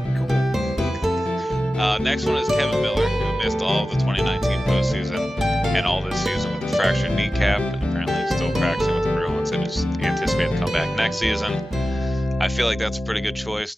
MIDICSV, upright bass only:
0, 0, Header, 1, 2, 480
1, 0, Start_track
1, 0, Key_signature, 0, "major"
1, 0, Tempo, 243013
1, 85, Time_signature, 4, 2, 24, 8
1, 26881, End_track
2, 0, Start_track
2, 0, Title_t, "Upright bass"
2, 0, Program_c, 0, 32
2, 79, Note_on_c, 0, 36, 77
2, 465, Note_off_c, 0, 36, 0
2, 552, Note_on_c, 0, 36, 81
2, 965, Note_off_c, 0, 36, 0
2, 1026, Note_on_c, 0, 38, 77
2, 1441, Note_off_c, 0, 38, 0
2, 1518, Note_on_c, 0, 40, 69
2, 1927, Note_off_c, 0, 40, 0
2, 2011, Note_on_c, 0, 41, 70
2, 2775, Note_off_c, 0, 41, 0
2, 2968, Note_on_c, 0, 36, 76
2, 3732, Note_off_c, 0, 36, 0
2, 3916, Note_on_c, 0, 38, 72
2, 4685, Note_off_c, 0, 38, 0
2, 4887, Note_on_c, 0, 33, 87
2, 5651, Note_off_c, 0, 33, 0
2, 5818, Note_on_c, 0, 31, 78
2, 6593, Note_off_c, 0, 31, 0
2, 6779, Note_on_c, 0, 38, 79
2, 7553, Note_off_c, 0, 38, 0
2, 7743, Note_on_c, 0, 36, 81
2, 8133, Note_off_c, 0, 36, 0
2, 8212, Note_on_c, 0, 33, 79
2, 8630, Note_off_c, 0, 33, 0
2, 8719, Note_on_c, 0, 35, 79
2, 9125, Note_off_c, 0, 35, 0
2, 9175, Note_on_c, 0, 36, 76
2, 9592, Note_off_c, 0, 36, 0
2, 9650, Note_on_c, 0, 38, 74
2, 10428, Note_off_c, 0, 38, 0
2, 10605, Note_on_c, 0, 33, 85
2, 11385, Note_off_c, 0, 33, 0
2, 11566, Note_on_c, 0, 31, 78
2, 12346, Note_off_c, 0, 31, 0
2, 12535, Note_on_c, 0, 38, 82
2, 13311, Note_off_c, 0, 38, 0
2, 13505, Note_on_c, 0, 36, 81
2, 13894, Note_off_c, 0, 36, 0
2, 13979, Note_on_c, 0, 33, 85
2, 14394, Note_off_c, 0, 33, 0
2, 14455, Note_on_c, 0, 35, 78
2, 14872, Note_off_c, 0, 35, 0
2, 14939, Note_on_c, 0, 36, 68
2, 15354, Note_off_c, 0, 36, 0
2, 15420, Note_on_c, 0, 38, 79
2, 16194, Note_off_c, 0, 38, 0
2, 16389, Note_on_c, 0, 33, 83
2, 17160, Note_off_c, 0, 33, 0
2, 17325, Note_on_c, 0, 31, 76
2, 18106, Note_off_c, 0, 31, 0
2, 18309, Note_on_c, 0, 38, 83
2, 19081, Note_off_c, 0, 38, 0
2, 19264, Note_on_c, 0, 38, 82
2, 20038, Note_off_c, 0, 38, 0
2, 20241, Note_on_c, 0, 33, 84
2, 21009, Note_off_c, 0, 33, 0
2, 21212, Note_on_c, 0, 31, 81
2, 21976, Note_off_c, 0, 31, 0
2, 22177, Note_on_c, 0, 38, 78
2, 22940, Note_off_c, 0, 38, 0
2, 23124, Note_on_c, 0, 36, 72
2, 26881, Note_off_c, 0, 36, 0
2, 26881, End_track
0, 0, End_of_file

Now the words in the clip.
Cool. Uh, next one is Kevan Miller, who missed all of the 2019 postseason and all this season with a fractured kneecap, and apparently is still practicing with the Bruins and is anticipated to come back next season. I feel like that's a pretty good choice.